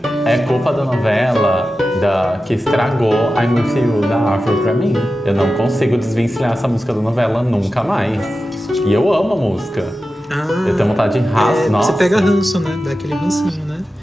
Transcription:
<<
  \new Staff \with { instrumentName = "Lute" } { \time 3/4 \key a \major \tempo 4 = 67 d''4. cis''8 b'4 | a'8 gis'16 fis'16 e'8 d'16 e'16 fis'8 gis'8 | gis'4 a'4. r8 | e'8 fis'4 gis'8 a'8 b'8~ |
b'8 fis'8 gis'8 fis'8 e'8 d'8 | }
  \new Staff \with { instrumentName = "Lute" } { \clef bass \time 3/4 \key a \major d8 e8 fis8 gis8 fis8 e8 | cis8 e8 d8 fis8 e8 b8 | <a, e cis'>2. | <a, e cis'>2. |
<a, fis d'>2. | }
>>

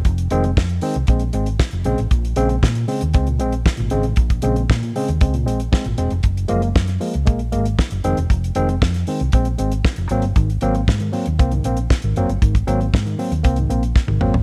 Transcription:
<<
  \new Staff \with { instrumentName = "Tine electric piano" } { \clef bass \time 4/4 \key bes \minor \tempo 4 = 116 r8 <ees aes c'>16 <aes c'>16 r8 <ees aes c'>16 r16 <aes c'>16 r16 <aes c'>16 r16 <aes c'>16 r16 <des aes c'>16 r16 | bes,16 r16 <des aes c'>16 <aes c'>16 <aes c'>16 bes,16 <des aes c'>16 r16 <aes c'>16 bes,16 <aes c'>16 r16 <aes c'>16 bes,16 <des aes c'>16 r16 | bes,16 r16 <des aes c'>16 <aes c'>16 <aes c'>16 bes,16 <des aes c'>16 r16 <aes c'>16 bes,16 <aes c'>16 r16 <aes c'>16 bes,16 <aes c'>16 r16 | r8 <f aes bes>16 <aes bes>16 <aes bes>16 r16 <f aes bes>16 r16 <aes bes>16 r16 <aes bes>16 r16 <aes bes>16 r16 <ees aes c'>16 r16 |
r8 <ees aes c'>16 <aes c'>16 <aes c'>16 r16 <ees aes c'>16 r16 <aes c'>16 r16 <aes c'>16 r16 <aes c'>16 r16 <ges bes c'>16 r16 | <aes, ees>16 r16 <ges bes c'>16 <bes c'>16 <bes c'>16 <aes, ees>16 <ges bes c'>16 r16 <bes c'>16 <aes, ees>16 <bes c'>16 r16 <bes c'>16 <aes, ees>16 <ges bes c'>16 r16 | <aes, ees>16 r16 <ges bes c'>16 <bes c'>16 <bes c'>16 <aes, ees>16 <ges bes c'>16 r16 <bes c'>16 <aes, ees>16 <bes c'>16 r16 <bes c'>16 <aes, ees>16 <ges bes c'>16 r16 | }
  \new Staff \with { instrumentName = "Fingered electric bass" } { \clef bass \time 4/4 \key bes \minor f,,8 f,,8 f,8 r16 c,16 bes,,8 aes,,8 r16 f,,16 bes,,16 a,,16 | bes,,8 bes,,8 bes,8 r16 ees,16 des,8 bes,,8 r16 aes,,16 aes,,16 a,,16 | bes,,8 bes,,8 bes,8 r16 ees,16 des,8 bes,,8 r16 aes,,16 e,,16 f,,16 | ges,,8 ges,,8 ges,8 r16 des,16 bes,,8 aes,,8 r16 ges,,16 f,,16 e,,16 |
f,,8 f,,8 f,8 r16 c,16 bes,,8 aes,,8 r16 f,,16 aes,,16 g,,16 | aes,,8 aes,,8 aes,8 r16 ees,16 c,8 bes,,8 r16 aes,,16 ges,,16 g,,16 | aes,,8 aes,,8 aes,8 r16 ees,16 c,8 bes,,8 r16 aes,,16 aes,,16 a,,16 | }
  \new DrumStaff \with { instrumentName = "Drums" } \drummode { \time 4/4 <hh bd>16 hh16 hh16 hh16 <bd sn>16 hh16 hho16 hh16 <hh bd>16 hh16 hh16 hh16 <bd sn>16 hh16 hh16 hh16 | <hh bd>16 hh16 hh16 hh16 <bd sn>16 hh16 hho16 hh16 <hh bd>16 hh16 hh16 hh16 <bd sn>16 hh16 hh16 hh16 | <hh bd>16 <hh bd>16 hh16 hh16 <bd sn>16 hh16 hho16 hh16 <hh bd>16 hh16 hh16 hh16 <bd sn>16 hh16 hh16 hh16 | <hh bd>16 hh16 hh16 hh16 <bd sn>16 <hh sn>16 hho16 hh16 <hh bd>16 hh16 hh16 hh16 <bd sn>16 hh16 hh16 hh16 |
<hh bd>16 hh16 hh16 hh16 <bd sn>16 <hh sn>16 hho16 hh16 <hh bd>16 hh16 hh16 hh16 <bd sn>16 hh16 hh16 hh16 | <hh bd>16 hh16 hh16 hh16 <bd sn>16 hh16 hho16 hh16 <hh bd>16 hh16 hh16 hh16 <bd sn>16 hh16 hh16 hh16 | <hh bd>16 <hh bd>16 hh16 hh16 <bd sn>16 hh16 hho16 hh16 <hh bd>16 hh16 hh16 hh16 <bd sn>16 tommh16 toml16 tomfh16 | }
>>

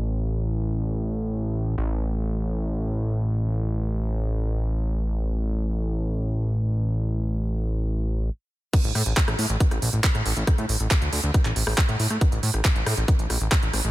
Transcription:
<<
  \new Staff \with { instrumentName = "Analog synth bass" } { \clef bass \time 4/4 \key d \minor \tempo 4 = 138 a,,1 | a,,1~ | a,,1~ | a,,1~ |
a,,2. r4 | r16 a,,16 a,16 a,,16 r16 a,,16 a,16 a,,16 r16 a,,16 bes,,16 a,,16 r16 a,,16 a,,16 a,,16 | r16 a,16 a,,16 a,,16 r16 d,16 d,16 d,16 r16 a,,16 a,,16 a,,16 r16 a,16 a,16 a,16 | r16 a,,16 a,16 a,,16 r16 a,,16 a,16 a,,16 r16 a,,16 bes,,16 a,,16 r16 a,,16 a,,16 a,,16 | }
  \new DrumStaff \with { instrumentName = "Drums" } \drummode { \time 4/4 r4 r4 r4 r4 | r4 r4 r4 r4 | r4 r4 r4 r4 | r4 r4 r4 r4 |
r4 r4 r4 r4 | <cymc hh bd>16 hh16 <hho ss>16 hh16 <hc hh bd>16 <hh ss>16 hho16 hh16 <hh bd>16 <hh ss>16 hho16 hh16 <hc hh bd>16 <hh ss>16 hho16 hh16 | <hh bd ss>16 hh16 hho16 hh16 <hc hh bd ss>16 hh16 hho16 hh16 <hh bd ss>16 <hc hh>16 hho16 <hho ss>16 <hc bd>16 hh16 hho16 <hh ss>16 | <hh bd>16 hh16 hho16 <hh ss>16 <hc hh bd>16 hh16 <hho ss>16 hh16 <hh bd>16 hh16 <hho ss>16 hh16 <hc hh bd>16 hh16 <hho ss>16 hh16 | }
>>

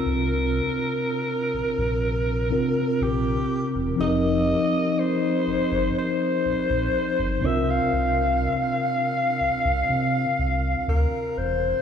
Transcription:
<<
  \new Staff \with { instrumentName = "Alto saxophone" } { \time 4/4 \key c \phrygian \tempo 4 = 61 bes'2. g'8. r16 | ees''4 c''4 c''4. e''16 f''16~ | f''2. bes'8 c''8 | }
  \new Staff \with { instrumentName = "Tine electric piano" } { \time 4/4 \key c \phrygian <c c' d' f' bes'>2~ <c c' d' f' bes'>8 <c c' d' f' bes'>4. | <f c' ees' g' a' bes'>2.~ <f c' ees' g' a' bes'>8 <c c' d' f' bes'>8~ | <c c' d' f' bes'>2.~ <c c' d' f' bes'>8 r8 | }
  \new Staff \with { instrumentName = "Sub bass" } { \clef bass \time 4/4 \key c \phrygian c,8. r8. bes,,16 bes,,4 r16 bes,,8 r16 e,,16 | f,,8. r8. g,,16 g,,16 r8 bes,,16 bes,,16 r16 g,,16 c,8 | c,8. r8. c,16 c,16 c8 c,8 d,16 r16 e,,8 | }
>>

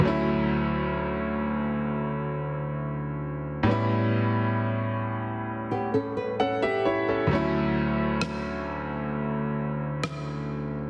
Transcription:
<<
  \new Staff \with { instrumentName = "Nylon-string guitar" } { \time 4/4 \key d \major \tempo 4 = 66 r1 | r2 r16 <b g'>16 <cis' a'>16 b'16 <cis' a'>16 <b g'>8. | r1 | }
  \new Staff \with { instrumentName = "Grand piano" } { \time 4/4 \key d \major r1 | r2. <a' fis''>16 <g' e''>16 <e' cis''>16 <cis' a'>16~ | <cis' a'>16 r2. r8. | }
  \new Staff \with { instrumentName = "Grand piano" } { \time 4/4 \key d \major <d, fis a cis' e'>1 | <a, g b cis' e'>2.~ <a, g b cis' e'>8 r8 | <d, fis a cis' e'>1 | }
  \new DrumStaff \with { instrumentName = "Drums" } \drummode { \time 4/4 r4 r4 r4 r4 | r4 r4 r4 r4 | r4 ss4 r4 ss4 | }
>>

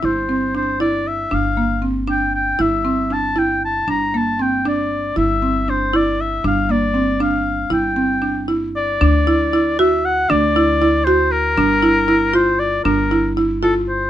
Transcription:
<<
  \new Staff \with { instrumentName = "Oboe" } { \time 5/8 \key g \dorian \tempo 4 = 117 c''4 c''8 d''8 e''8 | f''4 r8 g''8 g''8 | e''4 a''8 g''8 a''8 | bes''8 a''8 g''8 d''4 |
e''4 c''8 d''8 e''8 | f''8 d''4 f''4 | g''4. r8 d''8~ | d''4. e''8 fis''8 |
d''4. c''8 bes'8~ | bes'4. c''8 d''8 | bes'4 r8 a'8 c''8 | }
  \new Staff \with { instrumentName = "Marimba" } { \time 5/8 \key g \dorian e'8 c'8 d'8 e'4 | d'8 bes8 c'8 d'4 | e'8 c'8 d'8 e'4 | d'8 bes8 c'8 d'4 |
e'8 c'8 d'8 e'4 | d'8 bes8 c'8 d'4 | e'8 c'8 d'8 e'4 | d'8 e'8 e'8 fis'4 |
d'8 e'8 e'8 fis'4 | d'8 e'8 e'8 f'4 | d'8 e'8 e'8 f'4 | }
  \new Staff \with { instrumentName = "Upright bass" } { \clef bass \time 5/8 \key g \dorian g,,2~ g,,8 | g,,2~ g,,8 | g,,2~ g,,8 | g,,2~ g,,8 |
g,,2~ g,,8 | g,,2~ g,,8 | g,,2~ g,,8 | d,2~ d,8 |
d,2~ d,8 | g,,2~ g,,8 | g,,2~ g,,8 | }
>>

